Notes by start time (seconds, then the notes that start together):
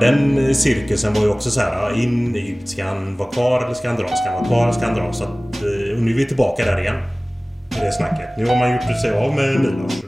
0.04 B1 G#3 A#3 C#4 D#4, brush sweep
1.14 brush sweep, snare, hi-hat pedal
1.87 A#3 C#4
2.25 F#1, brush sweep
3.32 brush sweep, snare, hi-hat pedal
3.41 D#5
4.07 snare
4.11 F#5
4.38 F3 G#3
4.44 A#1 D4, brush sweep, snare
4.48 E3 F5
5.53 brush sweep, snare, hi-hat pedal
6.29 muted upright bass stroke
6.61 F1, brush sweep, snare
7.71 G1 E5, brush sweep, snare, hi-hat pedal
7.79 F5
8.45 snare
8.49 F#5
8.80 A1, brush sweep, snare
8.87 E5
9.55 F#3 B3 C#4 E4
9.89 brush sweep, snare, hi-hat pedal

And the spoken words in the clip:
den eh, cirkusen var ju också så här ah, in, ut. Ska han vara kvar eller ska han dra? Ska han vara kvar? Ska han dra? Så att, eh, och nu är vi tillbaka där igen. I det snacket. Nu har man gjort sig av med Milos.